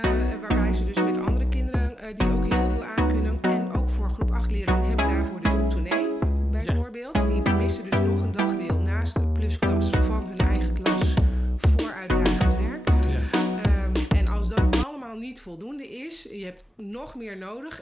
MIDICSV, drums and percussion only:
0, 0, Header, 1, 2, 480
1, 0, Start_track
1, 0, Key_signature, 5, "major"
1, 0, Tempo, 618557
1, 30, Time_signature, 4, 2, 24, 8
1, 11511, End_track
2, 0, Start_track
2, 0, Title_t, "Drums"
2, 7710, Note_on_c, 9, 36, 108
2, 7710, Note_on_c, 9, 42, 76
2, 7788, Note_off_c, 9, 36, 0
2, 7788, Note_off_c, 9, 42, 0
2, 8070, Note_on_c, 9, 36, 92
2, 8147, Note_off_c, 9, 36, 0
2, 8190, Note_on_c, 9, 42, 77
2, 8267, Note_off_c, 9, 42, 0
2, 8427, Note_on_c, 9, 37, 93
2, 8428, Note_on_c, 9, 38, 116
2, 8504, Note_off_c, 9, 37, 0
2, 8506, Note_off_c, 9, 38, 0
2, 8548, Note_on_c, 9, 36, 89
2, 8625, Note_off_c, 9, 36, 0
2, 8669, Note_on_c, 9, 42, 59
2, 8670, Note_on_c, 9, 36, 88
2, 8746, Note_off_c, 9, 42, 0
2, 8748, Note_off_c, 9, 36, 0
2, 9031, Note_on_c, 9, 36, 96
2, 9108, Note_off_c, 9, 36, 0
2, 9148, Note_on_c, 9, 38, 69
2, 9150, Note_on_c, 9, 42, 77
2, 9226, Note_off_c, 9, 38, 0
2, 9228, Note_off_c, 9, 42, 0
2, 9510, Note_on_c, 9, 37, 93
2, 9512, Note_on_c, 9, 38, 114
2, 9588, Note_off_c, 9, 37, 0
2, 9590, Note_off_c, 9, 38, 0
2, 9630, Note_on_c, 9, 36, 104
2, 9630, Note_on_c, 9, 42, 73
2, 9708, Note_off_c, 9, 36, 0
2, 9708, Note_off_c, 9, 42, 0
2, 9990, Note_on_c, 9, 36, 91
2, 10068, Note_off_c, 9, 36, 0
2, 10110, Note_on_c, 9, 42, 76
2, 10188, Note_off_c, 9, 42, 0
2, 10348, Note_on_c, 9, 37, 93
2, 10350, Note_on_c, 9, 38, 119
2, 10426, Note_off_c, 9, 37, 0
2, 10427, Note_off_c, 9, 38, 0
2, 10589, Note_on_c, 9, 42, 62
2, 10590, Note_on_c, 9, 36, 85
2, 10667, Note_off_c, 9, 42, 0
2, 10668, Note_off_c, 9, 36, 0
2, 10829, Note_on_c, 9, 38, 65
2, 10907, Note_off_c, 9, 38, 0
2, 10951, Note_on_c, 9, 36, 96
2, 11028, Note_off_c, 9, 36, 0
2, 11071, Note_on_c, 9, 42, 80
2, 11149, Note_off_c, 9, 42, 0
2, 11311, Note_on_c, 9, 36, 81
2, 11389, Note_off_c, 9, 36, 0
2, 11431, Note_on_c, 9, 37, 94
2, 11432, Note_on_c, 9, 38, 116
2, 11508, Note_off_c, 9, 37, 0
2, 11510, Note_off_c, 9, 38, 0
2, 11511, End_track
0, 0, End_of_file